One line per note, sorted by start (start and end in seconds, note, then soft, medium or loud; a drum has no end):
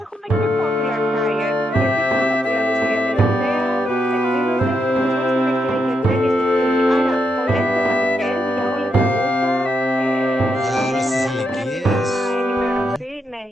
0.29 1.70 D3 medium
0.29 1.75 A3 medium
0.29 1.76 F4 medium
0.29 1.34 A4 medium
0.29 frame drum medium
1.37 1.71 D5 medium
1.72 2.47 C3 medium
1.72 2.46 C4 medium
1.72 2.46 G4 medium
1.72 2.43 E5 medium
1.72 frame drum medium
2.11 frame drum soft
2.44 3.16 A2 soft
2.44 3.21 C4 medium
2.44 3.17 G4 medium
2.44 3.14 E5 medium
2.82 frame drum soft
3.15 3.87 G2 medium
3.15 3.88 G4 medium
3.15 3.87 D5 medium
3.15 frame drum medium
3.19 3.88 B3 medium
3.86 4.59 B2 medium
3.86 4.62 B3 medium
3.86 4.26 G4 medium
3.86 4.60 B4 medium
4.24 4.61 F4 medium
4.59 6.01 C3 medium
4.59 6.04 C4 medium
4.59 6.03 E4 medium
4.59 5.67 C5 medium
4.59 frame drum soft
4.96 frame drum soft
5.69 frame drum soft
6.02 7.31 F2 medium
6.02 7.49 C4 medium
6.02 7.07 A4 medium
6.02 7.49 A4 medium
6.02 frame drum medium
7.10 7.49 D5 medium
7.47 8.90 G2 medium
7.47 8.20 B3 medium
7.47 8.05 G4 medium
7.47 8.18 E5 medium
7.47 frame drum medium
7.85 frame drum soft
8.19 8.92 B3 medium
8.19 8.92 G4 medium
8.19 8.91 D5 medium
8.19 8.23 E5 medium
8.58 frame drum soft
8.93 11.48 C3 medium
8.93 9.65 C4 soft
8.93 9.64 G4 medium
8.93 9.67 F5 medium
8.93 frame drum medium
9.65 11.60 C4 medium
9.65 11.47 G4 medium
9.65 10.57 E5 medium
10.40 frame drum soft
10.55 10.72 F5 medium
10.73 10.92 G5 medium
10.77 frame drum soft
10.93 11.10 F5 medium
11.10 11.28 E5 medium
11.29 11.48 C5 medium
11.46 11.65 D5 medium
11.46 frame drum soft
11.65 11.82 C5 medium
11.83 12.96 G3 medium
11.83 12.96 B3 medium
11.83 12.96 G4 medium
11.83 12.67 B4 medium
11.83 frame drum medium
12.93 12.96 D5 medium